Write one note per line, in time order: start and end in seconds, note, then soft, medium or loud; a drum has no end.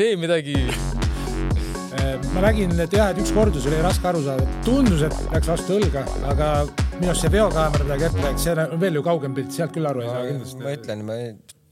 0.55 0.90 F#1 loud
0.55 0.65 F#3 loud
0.55 0.65 C#4 medium
0.55 8.22 C#4 medium
0.55 0.65 F#4 medium
0.55 0.65 C#5 loud
0.55 kick loud
0.55 closed hi-hat medium
0.55 tambourine medium
0.68 closed hi-hat medium
0.68 closed hi-hat soft
0.79 8.23 F#4 loud
0.79 8.23 F#5 medium
0.79 open hi-hat loud
0.79 tambourine medium
0.92 1.25 F#1 medium
0.92 8.23 C#6 medium
0.92 cross-stick medium
0.92 snare soft
0.92 closed hi-hat soft
1.03 kick loud
1.03 snare loud
1.03 clap loud
1.03 closed hi-hat medium
1.03 tambourine medium
1.16 1.24 F#3 medium
1.16 1.24 C#4 medium
1.16 1.24 F#4 medium
1.16 1.24 C#5 medium
1.16 closed hi-hat medium
1.26 1.49 F#1 loud
1.26 1.46 F#4 medium
1.26 cross-stick medium
1.26 open hi-hat loud
1.26 tambourine medium
1.50 1.73 F#1 loud
1.50 kick loud
1.50 closed hi-hat medium
1.50 tambourine medium
1.64 closed hi-hat medium
1.75 1.85 F#3 loud
1.75 1.85 C#4 medium
1.75 1.85 F#4 medium
1.75 1.85 C#5 loud
1.75 cross-stick medium
1.75 open hi-hat loud
1.75 tambourine medium
1.88 closed hi-hat soft
1.99 kick loud
1.99 snare loud
1.99 clap loud
1.99 closed hi-hat medium
1.99 tambourine medium
2.12 2.20 F#3 medium
2.12 2.20 C#4 medium
2.12 2.20 F#4 medium
2.12 2.20 E5 medium
2.12 closed hi-hat medium
2.23 2.69 F#1 loud
2.23 2.42 C#4 medium
2.23 open hi-hat loud
2.23 tambourine medium
2.36 closed hi-hat soft
2.47 2.57 F#3 medium
2.47 2.57 C#4 medium
2.47 2.57 F#4 medium
2.47 2.57 C#5 medium
2.47 kick loud
2.47 closed hi-hat medium
2.47 tambourine loud
2.60 snare soft
2.60 closed hi-hat medium
2.71 kick medium
2.71 open hi-hat loud
2.71 tambourine medium
2.84 cross-stick medium
2.84 closed hi-hat soft
2.95 kick loud
2.95 snare loud
2.95 clap loud
2.95 closed hi-hat medium
2.95 tambourine medium
3.08 4.36 F#3 medium
3.08 4.36 C#4 medium
3.08 4.36 F#4 medium
3.08 4.36 C#5 loud
3.08 closed hi-hat medium
3.19 3.54 F#1 loud
3.19 3.67 E4 medium
3.19 open hi-hat loud
3.19 tambourine medium
3.32 closed hi-hat soft
3.43 kick loud
3.43 closed hi-hat medium
3.43 open hi-hat medium
3.56 3.89 F#1 loud
3.56 closed hi-hat medium
3.67 cross-stick medium
3.67 open hi-hat loud
3.67 tambourine medium
3.80 open hi-hat medium
3.90 kick loud
3.90 snare loud
3.90 clap loud
3.90 closed hi-hat medium
3.90 tambourine loud
4.04 closed hi-hat medium
4.15 open hi-hat loud
4.15 tambourine medium
4.28 closed hi-hat soft
4.39 4.74 F#1 loud
4.39 4.49 F#3 loud
4.39 4.49 C#4 medium
4.39 4.49 F#4 medium
4.39 4.49 C#5 loud
4.39 kick loud
4.39 closed hi-hat medium
4.39 tambourine medium
4.52 closed hi-hat medium
4.52 closed hi-hat soft
4.62 open hi-hat loud
4.62 tambourine medium
4.76 5.09 F#1 medium
4.76 cross-stick medium
4.76 snare soft
4.76 closed hi-hat soft
4.86 kick loud
4.86 snare loud
4.86 clap loud
4.86 closed hi-hat medium
4.86 tambourine medium
5.00 5.08 F#3 medium
5.00 5.08 C#4 medium
5.00 5.08 F#4 medium
5.00 5.08 C#5 medium
5.00 closed hi-hat medium
5.11 5.33 F#1 loud
5.11 cross-stick medium
5.11 open hi-hat loud
5.11 tambourine medium
5.24 closed hi-hat soft
5.34 5.57 F#1 loud
5.34 kick loud
5.34 closed hi-hat medium
5.34 tambourine medium
5.48 closed hi-hat medium
5.59 5.69 F#3 loud
5.59 5.69 C#4 medium
5.59 5.69 F#4 medium
5.59 5.69 C#5 loud
5.59 cross-stick medium
5.59 open hi-hat loud
5.59 tambourine medium
5.72 closed hi-hat soft
5.83 kick loud
5.83 snare loud
5.83 clap loud
5.83 closed hi-hat medium
5.83 tambourine medium
5.96 6.04 F#3 medium
5.96 6.04 C#4 medium
5.96 6.04 F#4 medium
5.96 6.04 E5 medium
5.96 closed hi-hat medium
6.07 6.53 F#1 loud
6.07 open hi-hat loud
6.07 tambourine medium
6.20 closed hi-hat soft
6.30 6.41 F#3 medium
6.30 6.41 C#4 medium
6.30 6.41 F#4 medium
6.30 6.41 C#5 loud
6.30 kick loud
6.30 closed hi-hat medium
6.30 tambourine medium
6.44 snare soft
6.44 closed hi-hat medium
6.55 kick medium
6.55 open hi-hat loud
6.55 tambourine medium
6.68 cross-stick medium
6.68 closed hi-hat soft
6.78 kick loud
6.78 snare loud
6.78 clap loud
6.78 closed hi-hat medium
6.78 tambourine medium
6.92 8.20 F#3 loud
6.92 8.20 C#4 medium
6.92 8.20 F#4 medium
6.92 8.20 C#5 loud
6.92 closed hi-hat medium
7.03 7.25 E1 loud
7.03 open hi-hat loud
7.03 tambourine medium
7.16 closed hi-hat soft
7.27 7.49 E1 loud
7.27 kick loud
7.27 closed hi-hat medium
7.27 open hi-hat medium
7.40 closed hi-hat medium
7.51 7.73 F#1 loud
7.51 cross-stick medium
7.51 open hi-hat loud
7.51 tambourine medium
7.64 open hi-hat medium
7.74 8.10 E1 loud
7.74 kick loud
7.74 snare loud
7.74 clap loud
7.74 closed hi-hat medium
7.74 tambourine loud
7.88 closed hi-hat medium
7.99 open hi-hat loud
7.99 tambourine medium
8.12 8.21 F#2 loud
8.12 closed hi-hat soft
8.23 8.45 F#1 loud
8.23 8.41 F#3 medium
8.23 8.41 C#4 medium
8.23 10.11 C#4 medium
8.23 8.41 F#4 medium
8.23 8.41 C#5 loud
8.23 snare loud
8.23 clap medium
8.31 10.11 F#4 medium
8.39 10.11 F#5 medium
8.45 10.11 C#6 medium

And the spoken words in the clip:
tee midagi. Äh, ma nägin, et jah, et üks kordus oli raske aru saada, tundus, et läks vastu õlga, aga minu arust see veokaamera, mida Gert rääkis, see on veel ju kaugem pilt, sealt küll aru ei saa ma kindlasti. ütlen, ma